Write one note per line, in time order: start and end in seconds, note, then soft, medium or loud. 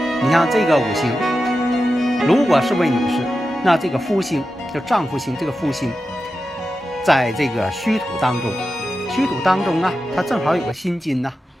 0.00 0.23 B3 medium
0.00 0.21 D#5 loud
0.00 0.24 E5 medium
0.00 0.22 B5 medium
0.21 1.22 D#3 medium
0.21 0.46 C#5 loud
0.21 0.74 F#5 medium
0.21 0.71 A#5 medium
0.46 0.72 B4 loud
0.70 0.94 A#4 loud
0.70 1.21 F5 medium
0.70 1.19 G#5 medium
0.95 1.03 G#4 loud
1.19 2.19 B3 medium
1.19 1.45 F#4 loud
1.19 1.29 D#5 medium
1.19 2.18 F#5 medium
1.45 1.53 F#5 medium
1.72 1.80 F5 medium
1.96 2.23 D#5 medium
2.20 2.73 A#3 medium
2.20 2.28 G#4 loud
2.20 2.73 C#5 medium
2.20 2.74 F#5 medium
2.46 2.73 F#4 medium
2.72 3.27 B3 medium
2.72 3.00 F4 medium
2.72 3.25 G#5 medium
2.72 3.28 G#5 medium
2.98 3.24 D#4 medium
3.23 3.78 C#4 medium
3.23 3.79 C#4 medium
3.23 3.81 F#5 medium
3.23 3.79 A#5 medium
3.79 3.88 C#4 soft
3.79 3.87 F5 medium
3.79 4.12 F5 soft
4.05 4.13 D#5 medium
4.32 4.40 F#2 soft
4.32 4.57 A#4 soft
4.32 4.41 C#5 medium
4.56 4.64 F#2 soft
4.56 4.83 A#4 soft
4.56 4.67 F5 medium
4.83 4.91 F#2 soft
4.83 5.35 A#4 soft
4.83 5.07 A#4 soft
4.83 5.08 F#5 medium
5.07 5.16 F#2 soft
5.07 5.33 A#4 soft
5.07 5.17 G#5 medium
5.32 5.40 F#2 soft
5.32 5.58 B4 soft
5.32 5.86 C#5 medium
5.32 5.43 A#5 medium
5.57 5.65 F#2 soft
5.57 5.83 B4 soft
5.57 6.10 D#5 medium
5.83 5.91 F#2 soft
5.83 6.09 B4 soft
5.83 6.08 B4 soft
6.08 6.16 F#2 soft
6.08 6.32 B4 soft
6.08 6.17 D#5 soft
6.08 6.35 B5 medium
6.32 6.40 F2 medium
6.32 6.58 B4 soft
6.32 6.83 C#5 medium
6.32 6.61 A#5 medium
6.57 6.65 F2 soft
6.57 6.83 B4 soft
6.57 6.83 F#5 medium
6.82 6.90 F2 soft
6.82 7.32 B4 medium
6.82 7.08 B4 soft
6.82 7.35 G#5 medium
7.08 7.16 F2 medium
7.08 7.33 B4 soft
7.33 7.41 F#2 medium
7.33 7.85 A#4 medium
7.33 7.59 A#4 soft
7.33 7.57 F#5 medium
7.58 7.66 F#2 medium
7.58 7.83 A#4 medium
7.58 7.83 G#5 medium
7.83 7.91 F#2 medium
7.83 8.08 A#4 medium
7.83 8.33 C#5 medium
7.83 8.09 A#5 medium
8.08 8.16 F#2 medium
8.08 8.33 A#4 soft
8.08 8.35 C#6 medium
8.33 8.75 B2 medium
8.33 8.60 B4 medium
8.33 9.08 D#6 medium
8.58 8.70 F#4 medium
8.58 8.84 A#4 medium
8.82 9.25 F#2 medium
8.82 9.09 G#4 medium
9.08 9.34 F#4 medium
9.08 9.20 F#4 medium
9.08 9.34 B5 medium
9.33 9.76 C#3 medium
9.33 9.85 A#4 medium
9.33 9.58 A#5 medium
9.59 9.71 F4 medium
9.59 9.83 G#5 medium
9.83 10.27 B2 medium
9.83 10.72 G#4 medium
9.83 9.91 F5 medium
10.08 10.22 C#4 soft
10.08 10.35 D#5 medium
10.34 10.72 A#2 medium
10.34 10.72 F#4 medium
10.34 10.59 C#5 medium
10.59 10.67 F#5 medium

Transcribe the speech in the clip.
你像这个五行，如果是位女士。那这个夫星就丈夫星，这个夫星，在这个戌土当中，虚土当中啊，它正好有个辛金呐。